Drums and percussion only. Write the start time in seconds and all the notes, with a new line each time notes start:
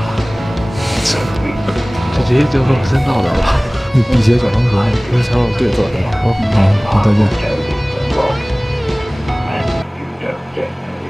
0.18 kick, snare, closed hi-hat
0.38 open hi-hat
0.57 kick, closed hi-hat
0.76 open hi-hat
0.96 kick, snare, closed hi-hat
1.16 open hi-hat
1.36 kick, closed hi-hat
1.56 open hi-hat
1.76 kick, snare, closed hi-hat
1.96 open hi-hat
2.16 kick, closed hi-hat
2.35 open hi-hat
2.55 kick, snare
2.65 high tom
2.75 mid tom
2.85 floor tom
2.95 kick, closed hi-hat
3.16 open hi-hat
3.35 kick, snare, closed hi-hat
3.55 open hi-hat
3.73 kick, closed hi-hat
3.93 open hi-hat
4.14 kick, snare, closed hi-hat
4.34 open hi-hat
4.54 kick, closed hi-hat
4.75 open hi-hat
4.93 kick, snare, closed hi-hat
5.13 open hi-hat
5.33 kick, closed hi-hat
5.52 open hi-hat
5.72 kick, snare, closed hi-hat
5.93 open hi-hat
6.13 kick, closed hi-hat
6.33 open hi-hat
6.52 kick, snare, closed hi-hat
6.72 open hi-hat
6.92 kick, closed hi-hat
7.11 open hi-hat
7.31 kick, snare, closed hi-hat
7.51 open hi-hat
7.70 kick, closed hi-hat
7.91 open hi-hat
8.10 kick, snare, closed hi-hat
8.30 open hi-hat
8.49 kick, closed hi-hat
8.69 open hi-hat
8.88 kick, snare, closed hi-hat
9.09 open hi-hat
9.28 kick, closed hi-hat
9.49 open hi-hat
9.67 kick, snare, closed hi-hat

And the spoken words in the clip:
这集就先到这儿吧，那辟邪小常识呢？我想想对策，待会儿啊。好，好，再见。